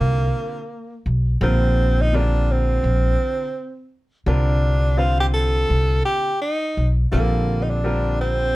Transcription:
Already playing: upright piano D3 G3 C4 F4 G4, tenor saxophone A#3
0.00 upright bass C2
1.06 upright bass B1
1.41 upright bass A#1, upright piano D3 G3 C4 F4 A#4, tenor saxophone C4
2.02 tenor saxophone D#4
2.13 upright piano C#3 G3 C4 F4 A#4, tenor saxophone D4
2.19 upright piano D3
2.52 tenor saxophone C4
2.84 upright bass A#1
4.26 upright bass C2, upright piano D3 G3 C4 F4 A#4, tenor saxophone D4
4.97 upright piano D3 G3 C4 F4 C5, tenor saxophone F4
5.20 tenor saxophone G4
5.34 tenor saxophone A4
5.70 upright bass C2
6.05 tenor saxophone G4
6.41 tenor saxophone D#4
6.77 upright bass B1
7.12 upright bass A#1, upright piano D3 G3 C4 F4 A4, tenor saxophone A#3
7.63 tenor saxophone D#4
7.70 tenor saxophone D4
7.84 upright piano D3 G3 C4 F4 A#4
8.21 tenor saxophone C4

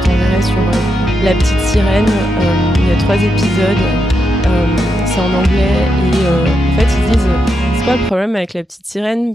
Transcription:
Already playing: clean electric guitar C#4 F4 G#4, ambient pad G#4
0.03 picked electric bass G#1, overdriven electric guitar G#2 F3 G#3 B3, clean electric guitar G#2, ambient pad B3 F5 A#5, electric slide guitar B3, kick, ride
0.08 overdriven electric guitar D#4 A#4
0.39 clean electric guitar B3
0.73 clean electric guitar A#4, snare, ride, tambourine
1.07 picked electric bass G#1, clean electric guitar D#4, electric slide guitar F4
1.39 overdriven electric guitar G#3 B3 D#4 A#4, clean electric guitar G#3, electric slide guitar D#4, kick, ride
1.74 picked electric bass G#1, clean electric guitar A#4, kick
2.07 clean electric guitar D#4, snare, ride, tambourine
2.40 picked electric bass F#1, overdriven electric guitar G#3 B3 D#4 A#4, clean electric guitar A#4
2.74 picked electric bass G#1, overdriven electric guitar G#2 F3 G#3 B3, clean electric guitar G#2, electric slide guitar C#4, ambient pad G#5, kick, ride
2.78 overdriven electric guitar D#4 A#4
3.09 clean electric guitar B3, electric slide guitar D#4
3.42 electric slide guitar F4, clean electric guitar A#4, snare, ride, tambourine
3.76 picked electric bass G#1, clean electric guitar D#4, electric slide guitar D#4
4.09 overdriven electric guitar G#3 B3 D#4 A#4, clean electric guitar G#3, kick, ride
4.44 picked electric bass G#1, clean electric guitar A#4, kick
4.77 clean electric guitar D#4, snare, ride, tambourine
5.10 overdriven electric guitar G#3 B3 D#4 A#4, clean electric guitar A#4
5.43 picked electric bass C#2, overdriven electric guitar C#3 F3 G#3 B3, clean electric guitar C#3, electric slide guitar B3, ambient pad G#4 C#5 B5, kick, ride
5.48 overdriven electric guitar F4 G#4
5.79 clean electric guitar B3
6.13 clean electric guitar G#4, snare, ride, tambourine
6.46 picked electric bass C#2, electric slide guitar C#4, clean electric guitar F4
6.78 overdriven electric guitar G#3 F4 G#4, clean electric guitar G#3, electric slide guitar B3, kick, ride
7.14 picked electric bass C#2, clean electric guitar G#4, kick
7.47 electric slide guitar A#3, clean electric guitar F4, snare, ride, tambourine
7.80 picked electric bass F1, overdriven electric guitar G#3 F4 G#4, electric slide guitar A#3, clean electric guitar G#4

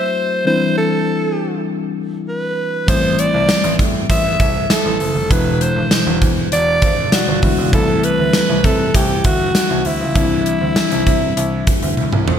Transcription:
Already playing: tine electric piano F#3 A3 C4 E4 F#4, alto saxophone C5
0.45 tine electric piano E3 G3 C4 D4 E4, alto saxophone C5
0.77 alto saxophone A4
2.29 alto saxophone B4
2.87 grand piano A1, tine electric piano E3 G3 A3 C4 E4, alto saxophone C5, kick, closed hi-hat
3.19 alto saxophone D5, closed hi-hat
3.34 grand piano C2
3.49 snare, closed hi-hat, tambourine
3.64 grand piano A1, closed hi-hat
3.79 grand piano A2, kick, closed hi-hat
4.10 grand piano A1, alto saxophone E5, kick, closed hi-hat
4.40 grand piano C2, kick, closed hi-hat
4.70 alto saxophone A4, snare, closed hi-hat, tambourine
4.85 grand piano A1
5.00 grand piano F#1, open hi-hat
5.15 grand piano F1
5.29 grand piano E1, tine electric piano B2 E3 G#3 D4 E4, alto saxophone B4, kick, closed hi-hat
5.61 alto saxophone C5, closed hi-hat
5.76 grand piano G#1
5.91 snare, closed hi-hat, tambourine
6.07 grand piano E1
6.22 grand piano E2, kick, closed hi-hat
6.52 grand piano E1, alto saxophone D5, closed hi-hat
6.82 grand piano G#1, kick, closed hi-hat
7.12 alto saxophone F#4, snare, closed hi-hat, tambourine
7.28 grand piano G1
7.42 grand piano D2, tine electric piano E3 G#3 B3 D4 E4, kick, open hi-hat
7.58 grand piano C#2
7.72 grand piano C2, tine electric piano E3 G3 A3 C4 E4, alto saxophone A4, kick, closed hi-hat
8.03 alto saxophone B4, closed hi-hat
8.19 grand piano D2
8.33 snare, closed hi-hat, tambourine
8.49 grand piano C2
8.64 grand piano C3, alto saxophone A4, kick, closed hi-hat
8.94 grand piano C2, alto saxophone G4, kick, closed hi-hat
9.24 grand piano D2, alto saxophone F#4, kick, closed hi-hat
9.55 snare, closed hi-hat, tambourine
9.70 grand piano C2
9.85 grand piano D2, alto saxophone E4, open hi-hat
10.01 grand piano C#2
10.15 grand piano C2, tine electric piano E3 G3 C4 D4 E4, kick, closed hi-hat
10.46 closed hi-hat
10.61 grand piano D2
10.76 snare, closed hi-hat, tambourine
10.91 grand piano C2, closed hi-hat
11.06 grand piano C3, kick, closed hi-hat
11.37 grand piano C2, closed hi-hat
11.67 kick, closed hi-hat
11.82 grand piano D2, closed hi-hat
11.97 high tom
12.13 grand piano C2, mid tom
12.28 grand piano A#1, mid tom

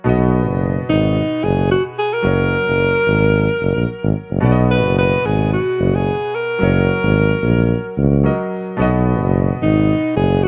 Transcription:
0.04 tuba B1, grand piano B2 B3 F#4
0.09 grand piano D#5
0.49 tuba F#1
0.88 tuba G#1, alto saxophone D#4
1.43 tuba F#1, alto saxophone G#4
1.71 alto saxophone F#4
1.98 alto saxophone G#4
2.13 alto saxophone A#4
2.22 tuba F#1, grand piano F#3 F#4 A#4
2.27 grand piano C#5
2.67 tuba F#1
3.06 tuba G#1
3.61 tuba F#1
3.76 tuba A#1
4.03 tuba G#1
4.30 tuba F#1
4.40 tuba B1, grand piano B2 B3 F#4
4.45 grand piano D5
4.52 grand piano D#5
4.71 alto saxophone B4
4.85 tuba F#1
4.98 alto saxophone B4
5.25 tuba G#1, alto saxophone G#4
5.53 alto saxophone F#4
5.79 tuba F#1
5.95 alto saxophone G#4
6.35 alto saxophone A#4
6.59 tuba F#1, grand piano F#3 F#4 A#4
6.64 grand piano C#5
7.03 tuba G#1
7.43 tuba A#1
7.97 tuba C#2
8.23 grand piano F#3 F#4 A#4 D#5
8.77 tuba B1, grand piano B2 B3 F#4
8.82 grand piano D#5
9.21 tuba F#1
9.61 tuba G#1, alto saxophone D#4
10.15 tuba F#1, alto saxophone G#4
10.44 alto saxophone F#4

